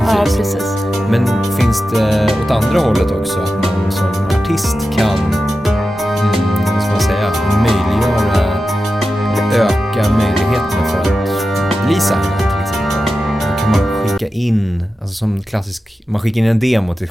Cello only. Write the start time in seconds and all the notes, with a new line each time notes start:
Already playing: D#2
0.26 G2
0.59 G2
1.94 D2
3.29 G2
4.64 D2
5.65 G#2
5.99 G#2
7.33 D#2
8.68 G#2
10.03 D#2
10.71 D#2
11.05 G2
11.39 G2
12.73 D2
14.08 G2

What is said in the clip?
Ja, Precis. precis. men finns det åt andra hållet också att man som artist kan, mm, vad ska man säga, möjliggöra eller öka möjligheterna för att bli signad till exempel? Alltså kan man skicka in, alltså som klassisk, man skickar in en demo till ett